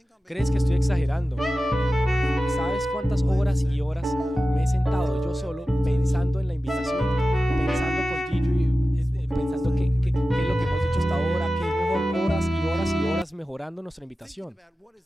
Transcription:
0.39 1.54 B1 loud
0.39 1.00 C#4 medium
0.39 1.00 D4 medium
0.39 1.00 A4 medium
1.37 1.89 C#4 medium
1.37 1.90 D4 medium
1.37 1.90 A4 medium
1.37 1.59 E5 medium
1.58 1.75 D5 medium
1.72 2.86 B1 medium
1.72 1.89 B4 medium
1.92 2.05 A4 medium
2.06 2.41 F#4 medium
2.23 2.72 C#4 medium
2.23 2.72 D4 medium
2.23 2.72 A4 medium
2.39 3.02 B4 medium
3.03 4.19 B1 medium
3.03 3.64 C#4 medium
3.03 3.64 D4 medium
3.03 3.65 A4 medium
4.03 4.54 C#4 medium
4.03 4.54 D4 medium
4.03 4.55 A4 medium
4.03 4.20 A5 medium
4.20 4.34 E5 medium
4.37 5.51 B1 medium
4.37 4.83 F#5 medium
4.86 5.35 D4 medium
4.86 5.36 A4 medium
4.86 5.35 C#5 medium
4.86 5.01 E5 medium
5.01 5.64 D5 medium
5.67 6.83 B1 medium
5.67 6.28 C#4 medium
5.67 6.28 D4 medium
5.67 6.29 A4 medium
6.67 7.18 C#4 medium
6.67 7.18 D4 medium
6.67 7.19 A4 medium
6.67 6.88 E5 medium
6.87 7.03 D5 medium
7.01 8.15 B1 medium
7.01 7.21 B4 medium
7.20 7.36 A4 medium
7.34 7.66 F#4 medium
7.50 7.99 C#4 medium
7.50 8.00 D4 medium
7.50 8.00 E4 medium
7.68 7.76 B3 medium
7.68 7.74 D4 medium
7.68 8.31 F#4 medium
8.31 9.47 B1 loud
8.31 8.92 C#4 medium
8.31 8.93 D4 medium
8.31 8.93 E4 medium
9.31 9.82 C#4 medium
9.31 9.83 D4 medium
9.31 9.83 A4 medium
9.64 10.22 B1 medium
10.14 10.63 C#4 medium
10.14 10.64 D4 medium
10.14 10.64 A4 medium
10.30 10.46 B1 medium
10.30 10.63 B4 medium
10.48 10.62 A1 medium
10.64 10.79 F#1 medium
10.64 10.96 B4 medium
10.81 10.95 E1 medium
10.96 12.11 E2 medium
10.96 11.56 G3 medium
10.96 11.57 D4 medium
10.96 11.57 F#4 medium
10.96 11.65 B4 loud
11.63 11.97 A4 medium
11.94 12.46 G3 medium
11.94 12.46 D4 medium
11.94 12.46 F#4 medium
11.94 12.12 B4 medium
12.13 12.27 E4 medium
12.28 13.22 E2 medium
12.28 13.22 E4 medium
12.79 13.22 G3 medium
12.79 13.22 D4 medium
12.79 13.22 F#4 medium

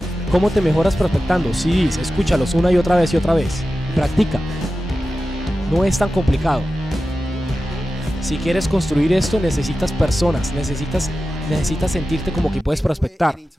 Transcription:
0.00 0.26 F1 medium
0.00 0.27 F2 loud
0.00 0.27 F3 loud
0.00 snare loud
0.28 0.81 C1 loud
0.28 0.84 C2 medium
0.28 0.85 C3 loud
0.28 kick loud
0.56 crash medium
0.85 1.12 G1 loud
0.85 1.13 G2 loud
0.85 1.13 G3 loud
0.85 kick loud
1.13 1.68 C1 loud
1.13 1.71 C2 medium
1.13 1.71 C3 loud
1.13 kick loud
1.13 crash medium
1.72 2.26 D#1 medium
1.72 2.28 D#2 medium
1.72 2.29 D#3 loud
1.72 kick loud
1.72 crash medium
2.18 snare soft
2.28 2.57 F1 medium
2.28 2.57 F2 loud
2.28 2.58 F3 loud
2.28 crash medium
2.33 snare loud
2.58 3.13 C1 loud
2.58 3.15 C2 medium
2.58 3.16 C3 loud
2.58 kick loud
2.88 crash medium
3.15 3.43 G1 loud
3.15 3.44 G2 loud
3.15 3.45 G3 loud
3.15 kick loud
3.45 3.99 C1 loud
3.45 4.02 C2 medium
3.45 4.03 C3 loud
3.45 kick loud
3.45 crash medium
4.03 4.57 D#1 loud
4.03 4.60 D#2 medium
4.03 4.60 D#3 loud
4.03 kick loud
4.03 crash medium
4.49 snare soft
4.60 4.88 F1 loud
4.60 4.89 F2 loud
4.60 4.89 F3 medium
4.60 snare loud
4.60 crash medium
4.89 5.44 C1 loud
4.89 5.46 C2 loud
4.89 5.46 C3 loud
4.89 kick loud
5.18 crash medium
5.47 5.74 G1 loud
5.47 5.75 G2 loud
5.47 5.75 G3 loud
5.47 kick loud
5.76 6.30 C1 loud
5.76 6.33 C2 loud
5.76 6.33 C3 loud
5.76 kick loud
5.76 crash medium
6.33 6.88 D#1 medium
6.33 6.90 D#2 loud
6.33 6.91 D#3 loud
6.33 kick loud
6.33 crash medium
6.91 7.45 C2 loud
6.91 7.49 C3 loud
6.91 7.49 C4 loud
6.91 kick loud
6.91 snare loud
6.91 crash medium
7.48 8.03 C1 loud
7.48 8.06 C2 loud
7.48 8.06 C3 loud
7.48 kick loud
7.48 crash medium
8.07 8.61 C1 loud
8.07 8.64 C2 medium
8.07 8.64 C3 loud
8.07 kick loud
8.07 crash medium
8.64 9.18 D#1 medium
8.64 9.21 D#2 loud
8.64 9.22 D#3 medium
8.64 kick loud
8.64 crash medium
9.21 9.49 F1 loud
9.21 9.50 F2 medium
9.21 9.50 F3 loud
9.21 snare loud
9.21 crash medium
9.51 10.04 C1 loud
9.51 10.07 C2 medium
9.51 10.07 C3 medium
9.51 kick loud
9.79 crash medium
10.08 10.35 G1 medium
10.08 10.36 G2 loud
10.08 10.36 G3 loud
10.08 kick loud
10.37 10.91 C1 loud
10.37 10.93 C2 medium
10.37 10.94 C3 loud
10.37 kick loud
10.37 crash medium
10.94 11.48 D#1 medium
10.94 11.51 D#2 loud
10.94 11.51 D#3 loud
10.94 kick loud
10.94 crash medium
11.41 snare soft
11.52 11.79 F1 loud
11.52 11.80 F2 medium
11.52 11.80 F3 loud
11.52 snare loud
11.52 crash medium
11.80 12.35 C1 loud
11.80 12.37 C2 medium
11.80 12.38 C3 loud
11.80 kick loud
12.10 crash medium
12.38 12.61 G1 loud
12.38 12.61 G2 loud
12.38 12.61 G3 loud
12.38 kick loud

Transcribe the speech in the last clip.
¿Cómo te mejoras prospectando? CDs, escúchalos una y otra vez y otra vez. Y practica. No es tan complicado. Si quieres construir esto, necesitas personas, necesitas, necesitas sentirte como que puedes prospectar